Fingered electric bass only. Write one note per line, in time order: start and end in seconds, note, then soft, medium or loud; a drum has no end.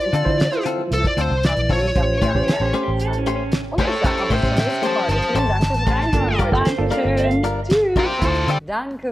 0.13 0.24 D3 medium
0.26 0.48 D3 loud
0.91 1.02 C2 medium
1.17 1.28 D2 medium
1.30 1.52 C2 medium
1.57 1.90 A#1 medium
1.95 2.18 A1 medium
2.22 2.33 A2 medium
2.34 2.46 A1 medium
2.47 muted fingered electric bass stroke soft
2.60 2.71 A1 medium
2.88 3.77 A1 medium
4.30 4.41 A2 medium
4.43 4.66 A2 loud
5.09 5.20 G1 medium
5.34 5.46 A1 medium
5.48 5.70 G1 medium
5.74 6.08 A1 medium
6.13 6.35 G1 loud
6.40 6.51 G2 medium
6.52 6.63 G1 loud
6.67 muted fingered electric bass stroke soft
6.79 6.90 G1 medium
7.05 7.95 G1 medium
8.22 8.44 D2 loud
8.47 8.59 D3 medium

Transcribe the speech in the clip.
inspiriert. Das finden wir natürlich auch immer mega, mega, mega interessant. Und ich sag mal bis zur nächsten Folge. Vielen Dank fürs Reinhören heute. Dankeschön. Tschüss. Danke